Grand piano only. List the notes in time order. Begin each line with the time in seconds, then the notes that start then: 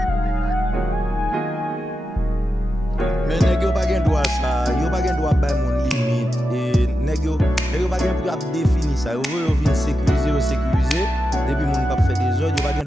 Already playing: C#5
0.72 D#3 A#3 F4 F#4 G#4 C#5
1.32 D#3 A#3 F4 F#4 G#4 D#5
2.98 D#3 A#3 F4 F#4 G#4 C#5
3.40 B2 A3 D4 E4 C#5
4.65 B2 A3 D4 E4 D5
7.39 B2 A3 D4 E4 C#5
7.98 B2 A3 D4 E4 C#5
9.65 B2 A3 D4 E4 C#5
10.06 B2 A3 D4 E4 F#4
11.32 B2 A3 D4 E4 C#5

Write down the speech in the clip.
li pou mesaj. Men nèg yo pa gen droit ça, yo pa gen droit bay moun limite. Et nèg yo nèg yo pa gen pour définir ça. Yo yo vinn sécuriser, yo sécuriser. Depuis moun pa fait des ordres, yo pa gen